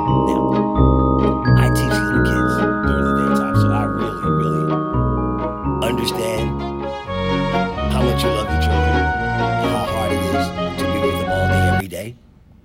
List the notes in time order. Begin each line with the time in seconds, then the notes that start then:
Already playing: G#3 D#4
0.08 C2 C3 C6
0.54 G#3 G#4 D#5
0.76 C2 C3 D#6
0.99 D#6
1.22 G#3 G#4 D#5
1.45 B1 B2 G#3 D#4 G#6
1.91 G#3 G#4 D#5 F#6
2.14 B1 B2 F6
2.36 D#6
2.60 G#3 G#4 D#5
2.83 C#2 C#3 C#4 F6
3.06 D#6
3.31 G#3 G#4 C#5
3.53 G#1 G#2 C#6
4.00 G#3 G#4 C#5
4.23 D#2 D#3 F#3 D#4 D#6
4.70 D#4 F#4 A#4 C#6
4.93 B1 B2 G#3 B5
5.17 G#5
5.41 D#4 G#4 B4
5.57 B5
5.64 C#2 C#3 F#3 F#4 A#5
6.11 C#4 F#4 A#4
6.35 C#2 C#3 G#3 F4 G#4
6.60 F4
6.82 C#4 G#4
7.07 F#1 F#2 A#4 C#5
7.29 C#4 F#4 A#4
7.53 C#4 F#4 A#4 F5
7.76 C#2 F#4 D#5
8.00 C#4 F#4 A#4 C#5
8.23 C#4 F#4 A#4
8.47 D#2 A#4 F#5
8.71 C#4 F#4 A#4 B4
8.93 C#4 F#4 A#4
9.16 A#1 A#2 A#4
9.39 C#4 F#4 A#4 F5
9.62 C#4 F#4 A#4 D#5
9.86 F1 F2 G#4 C#5
10.10 C#4 G#4 C#5
10.32 C#4 G#4 C#5 F5
10.56 F1 F2 D#5
10.79 C#4 G#4 C#5
11.02 C#4 G#4 C#5
11.25 F#1 F#2 F#4 F#5
11.49 A#3 F#4 C#5
11.71 A#3 F#4 C#5